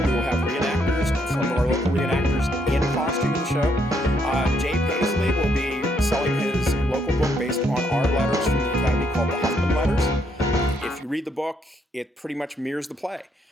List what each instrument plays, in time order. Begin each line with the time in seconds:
Already playing: horn section F3 G#3 B3 B4
0.04 fingered electric bass C#2, clean electric guitar B3 C#4 F4 A#4, tenor saxophone F4, kick, closed hi-hat
0.20 muted clean electric guitar stroke
0.31 fingered electric bass E2, clean electric guitar B3, muted clean electric guitar stroke, closed hi-hat
0.43 tenor saxophone G#4, clean electric guitar A#4
0.47 clean electric guitar B3 F4, snare, closed hi-hat
0.59 clean electric guitar G#3, muted clean electric guitar stroke, muted fingered electric bass stroke, snare
0.74 fingered electric bass F2, muted clean electric guitar stroke, closed hi-hat
0.81 tenor saxophone E4
0.87 clean electric guitar B3 F4 B4, kick, open hi-hat
1.01 fingered electric bass C#2, clean electric guitar G#3, muted clean electric guitar stroke, kick, closed hi-hat
1.15 tenor saxophone F4, muted clean electric guitar stroke, muted fingered electric bass stroke, closed hi-hat
1.29 fingered electric bass C#3, muted clean electric guitar stroke, closed hi-hat
1.35 tenor saxophone C#4
1.42 clean electric guitar F3 B3 F4 A#4, closed hi-hat
1.56 fingered electric bass C#2, clean electric guitar F3, muted clean electric guitar stroke, kick, closed hi-hat
1.69 clean electric guitar B3 F4 A#4, muted clean electric guitar stroke, muted fingered electric bass stroke, snare
1.85 fingered electric bass F2, high tom
1.97 clean electric guitar E3, tenor saxophone F4, muted clean electric guitar stroke, mid tom
2.11 fingered electric bass B1, clean electric guitar F3 B3 F4 A#4, tenor saxophone G#4, floor tom
2.24 fingered electric bass C#2, clean electric guitar B3 C#4 F4 A#4, horn section B3 C#4 G#4 C#5, tenor saxophone G#4, kick, closed hi-hat
2.39 tenor saxophone F4, muted clean electric guitar stroke
2.52 clean electric guitar B3, muted clean electric guitar stroke, closed hi-hat
2.66 fingered electric bass C#2, clean electric guitar B3 F4 A#4, tenor saxophone C#4, kick, snare, closed hi-hat
2.80 fingered electric bass C#3, tenor saxophone F4, muted clean electric guitar stroke, snare
2.94 clean electric guitar B3, tenor saxophone F4
3.07 clean electric guitar B3 F4 B4, muted clean electric guitar stroke, muted fingered electric bass stroke, open hi-hat
3.22 fingered electric bass C#3, clean electric guitar G#3, muted clean electric guitar stroke, closed hi-hat
3.35 clean electric guitar F3, muted clean electric guitar stroke, muted fingered electric bass stroke, closed hi-hat
3.50 fingered electric bass C#3, muted clean electric guitar stroke
3.63 clean electric guitar B3 F4 A#4, muted clean electric guitar stroke, kick, closed hi-hat
3.78 fingered electric bass B2, clean electric guitar G#3, muted clean electric guitar stroke, closed hi-hat
3.91 tenor saxophone C#4, muted clean electric guitar stroke, snare
4.05 fingered electric bass C#3, clean electric guitar G#3 B3 F4 A#4, kick
4.17 tenor saxophone E4, muted clean electric guitar stroke, closed hi-hat
4.31 fingered electric bass B1, clean electric guitar B3, tenor saxophone F4, muted clean electric guitar stroke, closed hi-hat
4.45 fingered electric bass C#2, clean electric guitar B3 C#4 F4 A#4, tenor saxophone G#4, kick, closed hi-hat
4.61 muted clean electric guitar stroke, closed hi-hat
4.72 fingered electric bass E2, clean electric guitar B3, tenor saxophone B4, muted clean electric guitar stroke, closed hi-hat
4.88 clean electric guitar B3 F4 A#4, snare, closed hi-hat
5.01 clean electric guitar G#3, muted clean electric guitar stroke, muted fingered electric bass stroke, snare
5.15 fingered electric bass F2, muted clean electric guitar stroke, closed hi-hat
5.28 clean electric guitar B3 F4 B4, tenor saxophone G#4, kick, open hi-hat
5.43 fingered electric bass C#2, clean electric guitar G#3, muted clean electric guitar stroke, kick, closed hi-hat
5.55 muted clean electric guitar stroke, closed hi-hat
5.70 tenor saxophone G#4, muted clean electric guitar stroke, closed hi-hat
5.83 clean electric guitar F3 B3 F4 A#4, tenor saxophone B4, closed hi-hat
5.98 clean electric guitar G#3, tenor saxophone G#4, muted clean electric guitar stroke, kick, closed hi-hat
6.11 muted clean electric guitar stroke, muted fingered electric bass stroke, snare
6.25 fingered electric bass C#3, clean electric guitar B3 F4 A#4, closed hi-hat
6.39 clean electric guitar G#3, muted clean electric guitar stroke, closed hi-hat
6.54 fingered electric bass B1, clean electric guitar F3, muted clean electric guitar stroke, closed hi-hat
6.66 fingered electric bass C#2, clean electric guitar B3 C#4 F4 A#4, kick, closed hi-hat
6.82 muted clean electric guitar stroke
6.94 clean electric guitar B3, muted clean electric guitar stroke, closed hi-hat
7.09 fingered electric bass C#2, clean electric guitar B3 F4 A#4, kick, snare, closed hi-hat
7.22 fingered electric bass C#3, muted clean electric guitar stroke, snare
7.37 clean electric guitar B3
7.49 clean electric guitar B3 F4 B4, muted fingered electric bass stroke, muted clean electric guitar stroke, open hi-hat
7.63 fingered electric bass C#3, clean electric guitar G#3, muted clean electric guitar stroke, closed hi-hat
7.76 clean electric guitar F3, horn section B3 F4 A#4 F5, tenor saxophone B4, muted clean electric guitar stroke, muted fingered electric bass stroke, closed hi-hat
7.91 fingered electric bass C#3, tenor saxophone B4, muted clean electric guitar stroke, closed hi-hat
8.04 clean electric guitar B3 F4 A#4, muted clean electric guitar stroke, kick, closed hi-hat
8.18 fingered electric bass B2, clean electric guitar G#3, tenor saxophone C#5, muted clean electric guitar stroke, closed hi-hat
8.32 muted clean electric guitar stroke, snare
8.45 fingered electric bass C#3, clean electric guitar G#3 B3 F4 A#4, tenor saxophone B4, kick
8.59 muted clean electric guitar stroke, closed hi-hat
8.74 fingered electric bass B1, clean electric guitar B3, tenor saxophone G#4, muted clean electric guitar stroke, closed hi-hat
8.87 fingered electric bass C#2, clean electric guitar B3 C#4 F4 A#4, kick, closed hi-hat
9.01 muted clean electric guitar stroke, closed hi-hat
9.14 fingered electric bass E2, clean electric guitar B3, tenor saxophone F4, muted clean electric guitar stroke, closed hi-hat
9.28 clean electric guitar B3 F4 A#4, tenor saxophone G#4, closed hi-hat
9.42 clean electric guitar B3, muted clean electric guitar stroke, muted fingered electric bass stroke, snare
9.57 fingered electric bass F2, tenor saxophone F4, muted clean electric guitar stroke, closed hi-hat
9.69 clean electric guitar B3 F4 B4, kick, open hi-hat
9.84 fingered electric bass C#2, clean electric guitar G#3, tenor saxophone C#4, muted clean electric guitar stroke, kick, closed hi-hat
9.97 fingered electric bass C#2, clean electric guitar B3 F4 B4, horn section B3 F4 A#4 F5, kick, snare, crash
10.40 fingered electric bass C#2, clean electric guitar B3 F4 A#4, horn section B3 F4 A#4 F5, kick, snare
10.53 fingered electric bass C#2, clean electric guitar B3 F4 A#4, horn section B3 F4 A#4 F5, kick, snare, crash
10.81 tenor saxophone C#3